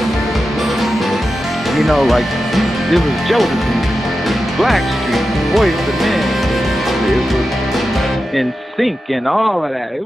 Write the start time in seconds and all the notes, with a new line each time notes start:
Already playing: D3 A3 D4 F4 D5
0.12 D2 D3 A3 D4 F4 A4, kick
0.25 D4 F4 A4
0.34 D2 D3 A3 D4 F4, kick, snare
0.56 D2 D3 A3 D4 F4 D6, snare
0.68 snare
0.77 D2 D3 A3 D4 F4 A#5, snare, clap
0.99 G2 D3 A3 D4 F4 A5, snare
1.11 snare
1.21 F1 F2 C3 F3 A3 C4 F4 A4 C5 G5, kick, ride
1.43 F2 C3 F3 A3 C4 F4 F5, ride
1.64 F1 F2 C3 F3 A3 C4 F4 A4 E5, snare, ride
1.86 F1 F2 C3 F3 A3 C4 F4 D5, kick, ride
2.08 F1 F2 C3 F3 A3 C4 F4, kick, ride
2.29 F1 F2 C3 F3 A3 C4 F4 A4, ride
2.52 C2 F2 C3 F3 A3 C4 F4, snare, ride
2.73 F1 F2 C3 F3 A3 C4 F4 C5, ride
2.94 F1 F2 C3 F3 A3 C4 F4 A4, kick, ride
3.17 F2 C3 F3 A3 C4 F4, ride
3.38 F1 F2 C3 F3 A3 C4 F4 A4, snare, ride
3.61 F1 F2 C3 F3 A3 C4 F4, kick, ride
3.82 F1 F2 C3 F3 A3 C4 F4, kick, ride
4.03 F1 F2 C3 F3 A3 C4 F4 A4, ride
4.26 C2 F2 C3 F3 A3 C4 F4, snare, ride
4.48 F1 F2 C3 F3 A3 C4 F4, ride
4.69 C2 C3 E3 G3 C4 E4 G4 C5 G5, kick, ride
4.91 C3 E3 G3 C4 E4 E5, ride
5.12 C2 C3 E3 G3 C4 E4 G4 D5, snare, clap, ride
5.34 C2 C3 E3 G3 C4 E4, kick, ride
5.56 C2 C3 E3 G3 C4 E4 C5, kick, clap, ride
5.78 C2 C3 E3 G3 C4 E4 G4, ride
6.00 G1 C3 E3 G3 C4 E4, snare, clap, ride
6.21 C2 C3 E3 G3 C4 E4 C5, ride
6.42 C2 C3 E3 G3 C4 E4 G4 C5, kick, ride
6.64 C3 E3 G3 C4 E4 G4 A#4, kick, ride
6.76 snare
6.86 C2 C3 E3 G3 C4 E4 G4 A#4, snare, clap, ride
7.07 C2 C3 E3 G3 C4 E4 C5, kick, ride
7.29 C2 C3 E3 G3 C4 E4, kick, clap, ride
7.51 C2 C3 E3 G3 C4 E4 G4, ride
7.72 G1 C3 E3 G3 C4 E4, snare, clap, ride
7.94 C2 C3 E3 G3 C4 E4 G4 C5, kick, clap, crash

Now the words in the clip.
Mhm. yeah. you know, like we it was Jodeci, it was, it was Blackstreet, Boyz II Mhm. Men, it was it was in sync and all of that. It